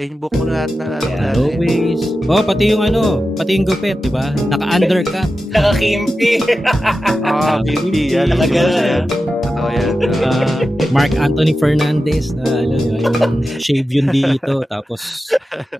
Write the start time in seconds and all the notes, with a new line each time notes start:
0.32 C2 A#3 D#4 G4 C5, kick, closed hi-hat, low conga
0.68 closed hi-hat, muted conga
1.00 C2, cross-stick, closed hi-hat, muted conga
1.20 high conga
1.34 kick, closed hi-hat, muted conga, low conga
1.53 D2, high conga
1.67 A#3 D#4 G4 G#4, closed hi-hat, low conga
1.76 A4
2.02 muted fingered electric bass stroke, closed hi-hat, high conga
2.21 C2, cross-stick
2.35 C5 D#5, cross-stick, closed hi-hat
2.54 C2, high conga
2.69 A4 C5, closed hi-hat
2.87 D2 G4 A#4, kick, cross-stick
3.01 E2 G#3 D4 F#4 C#5, closed hi-hat, muted conga, low conga
3.36 closed hi-hat, muted conga
3.56 C#2
3.70 cross-stick, closed hi-hat, muted conga
3.89 high conga
4.03 D2, kick, closed hi-hat, muted conga, low conga
4.22 closed hi-hat, high conga
4.35 G#3 D4 F#4 G#4, closed hi-hat, muted conga, low conga
4.71 closed hi-hat, high conga
5.05 muted fingered electric bass stroke, cross-stick, closed hi-hat, muted conga
5.23 E2, kick, closed hi-hat, high conga
5.38 closed hi-hat, muted conga
5.57 F#1, kick, cross-stick
5.71 A1 A3 E4 F#4 C#5, kick, closed hi-hat, low conga
6.06 closed hi-hat, muted conga
6.39 cross-stick, closed hi-hat, muted conga
6.58 muted fingered electric bass stroke, high conga
6.73 A1, kick, closed hi-hat, low conga
6.92 closed hi-hat, high conga
7.07 A3 E4 F#4 C#5, closed hi-hat, muted conga, low conga
7.40 muted fingered electric bass stroke, closed hi-hat, muted conga, high conga
7.60 B1
7.74 cross-stick, closed hi-hat, muted conga
7.92 A1, closed hi-hat, high conga
8.08 closed hi-hat, muted conga
8.27 B1, kick, cross-stick
8.41 D2 G#3 D4 F4 C5, closed hi-hat, muted conga, low conga
8.75 closed hi-hat, muted conga
8.95 F2
9.08 A#4 D5, cross-stick, closed hi-hat, muted conga
9.27 D5 F5, high conga
9.43 D2 F5 G#5, kick, closed hi-hat, low conga
9.61 G#5 C6, high conga
9.76 G1 G#3 F4 G4 B4, kick, snare, low conga
10.09 snare, muted conga, high conga
10.30 snare
10.44 muted fingered electric bass stroke, snare, muted conga
10.62 G#1, high conga
10.80 snare
10.96 B1, snare
11.10 C2 A#3 D4 G4 C5, kick, closed hi-hat, muted conga, low conga
11.17 D#4
11.44 closed hi-hat, muted conga
11.63 A#1, high conga
11.79 cross-stick, closed hi-hat
11.96 high conga
12.11 A#1, kick, closed hi-hat, muted conga, low conga
12.29 high conga
12.44 A#3 D#4 G4 C5, muted fingered electric bass stroke, closed hi-hat
12.65 G1
12.78 closed hi-hat, muted conga, high conga
12.99 cross-stick
13.13 muted fingered electric bass stroke, cross-stick, closed hi-hat
13.31 C2, high conga
13.47 closed hi-hat, muted conga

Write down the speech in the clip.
Yung book mo na naalala ko Yeah. Oh, pati yung ano, pati yung gupet, 'di ba? Naka-undercut. Nakakimpi. Ah, Ah, Kimpi. Yan. Yan. Totoo yan. Ah. Ah, Mark Anthony Fernandez na ano, 'di ba? Yung shave yun dito tapos